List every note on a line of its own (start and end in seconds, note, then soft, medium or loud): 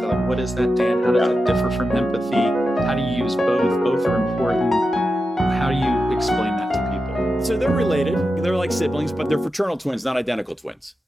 0.06 0.80 D#5 medium
0.06 0.12 F5 medium
0.11 0.56 B1 medium
0.57 1.00 F#3 medium
0.57 1.01 B3 medium
0.57 1.01 F#4 medium
0.80 0.92 C#5 medium
0.92 1.04 A#4 medium
1.03 1.43 F#3 medium
1.03 1.44 B3 medium
1.03 1.44 F#4 medium
1.03 1.14 B4 medium
1.15 1.26 C#5 medium
1.26 1.36 D#5 medium
1.36 1.47 F5 medium
1.46 1.91 B1 medium
1.46 1.91 D#5 medium
1.90 2.32 G#3 medium
1.90 2.32 C#4 soft
1.90 2.33 F4 medium
1.90 2.35 C#5 medium
2.33 2.74 G#3 medium
2.33 2.75 C#4 medium
2.33 2.75 F4 medium
2.33 2.45 F5 loud
2.45 2.56 D#5 medium
2.55 2.67 B4 medium
2.66 2.78 C#5 medium
2.77 3.19 A#1 medium
2.77 3.41 D#5 medium
3.20 3.59 F#3 medium
3.20 3.59 C#4 medium
3.20 3.59 F#4 medium
3.39 3.62 C#5 loud
3.59 4.02 F#3 medium
3.59 4.02 C#4 medium
3.59 4.01 F#4 medium
3.59 3.72 A#4 medium
3.71 3.83 G#4 medium
3.82 3.94 A#4 medium
3.93 4.05 B4 medium
4.05 4.49 A#1 medium
4.05 4.38 C#5 medium
4.38 4.50 E5 medium
4.49 4.91 F#3 medium
4.49 4.92 E4 medium
4.49 4.92 F#4 medium
4.49 4.61 F#5 medium
4.61 4.72 G#5 medium
4.71 4.83 A#5 loud
4.82 4.94 F#5 medium
4.93 5.35 F#3 medium
4.93 5.35 E4 medium
4.93 5.35 F#4 medium
4.93 5.37 G#5 loud
5.37 5.83 B1 medium
5.37 5.83 F#5 medium
5.82 6.25 F#3 medium
5.82 6.25 D#4 medium
5.82 6.25 F#4 medium
5.82 6.17 G#5 loud
6.17 6.28 F5 medium
6.28 6.67 F#3 medium
6.28 6.68 D#4 medium
6.28 6.68 F#4 medium
6.28 6.70 F#5 loud
6.70 7.16 C2 medium
6.70 7.16 F5 loud
7.15 7.62 F#3 soft
7.15 7.62 C4 soft
7.15 7.62 A4 medium
7.15 7.65 D#5 medium
7.65 8.14 F2 medium
7.65 8.11 B3 soft
7.65 8.12 C#4 soft
7.65 8.12 G#4 soft
7.65 8.15 C#5 medium
8.14 8.67 F#2 medium
8.14 8.67 B4 medium
8.67 9.18 A#3 soft
8.67 9.18 C#4 soft
8.67 9.18 F#4 soft
8.67 9.46 A#4 medium
9.21 9.47 A#3 soft
9.21 9.47 C#4 soft
9.21 9.47 F#4 soft